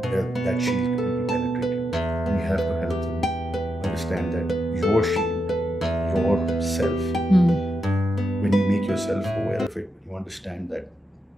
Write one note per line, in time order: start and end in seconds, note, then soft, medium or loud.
0.03 1.91 B2 medium
0.35 1.30 B3 medium
0.67 1.28 B4 medium
0.98 1.94 A4 medium
1.29 1.81 A5 loud
1.62 1.94 B4 medium
1.93 3.81 E2 loud
2.26 3.23 B3 medium
2.58 3.52 B4 medium
2.90 3.86 G4 medium
3.23 3.73 G5 loud
3.54 3.86 B4 medium
3.84 5.77 E2 loud
4.17 5.16 B3 medium
4.49 5.48 B4 medium
4.82 5.81 A4 medium
5.16 5.68 A5 loud
5.49 5.82 B4 medium
5.81 7.78 E2 loud
6.16 7.15 B3 medium
6.48 7.47 B4 medium
6.82 7.83 G4 medium
7.15 7.68 G5 loud
7.49 7.82 B4 medium
7.83 9.18 G2 loud
8.17 9.22 B3 medium
8.52 9.08 B4 loud
8.88 9.23 E4 medium
9.24 9.67 A2 medium
9.59 9.67 C4 medium
9.59 9.67 F#4 medium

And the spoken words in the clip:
that shield will be penetrated we have to help them understand that your shield your self Mm. when you make yourself aware of it you understand that